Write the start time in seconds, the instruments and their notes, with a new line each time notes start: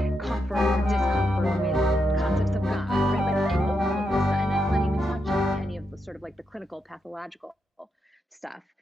Already playing: double bass D2, flute D#5
0.22 double bass C2, accordion C4 D#4 G#4
0.52 double bass C2, duduk G#3, accordion C4 D#4 G4, flute G#5
0.83 duduk G3, flute G5
0.98 accordion C4 D#4 F4
1.12 double bass G2
1.27 duduk G3
1.41 duduk F3, accordion C4 D#4 G4, flute F5
1.55 duduk D#3, flute D#5
1.71 double bass C2, accordion C4 D#4 G4
2.16 accordion C4 D#4 F4
2.30 double bass G2
2.61 accordion C4 D#4 G4
2.87 double bass G1, duduk B3, accordion B3 D4 G4, flute B5
3.18 duduk G3, flute G5
3.32 accordion B3 D4 G4, flute D5
3.46 double bass D2, flute F5
3.50 duduk F3
3.60 flute G5
3.64 duduk G3
3.76 duduk G3, accordion B3 D4 G4, flute G5
3.90 duduk G#3, flute G#5
4.06 double bass G1, duduk G3, accordion B3 D4 G4, flute G5
4.52 accordion B3 D4 F4
4.67 double bass D2
4.96 accordion B3 D4 F4
5.25 double bass G1, duduk G3, accordion B3 D4 G4, flute G5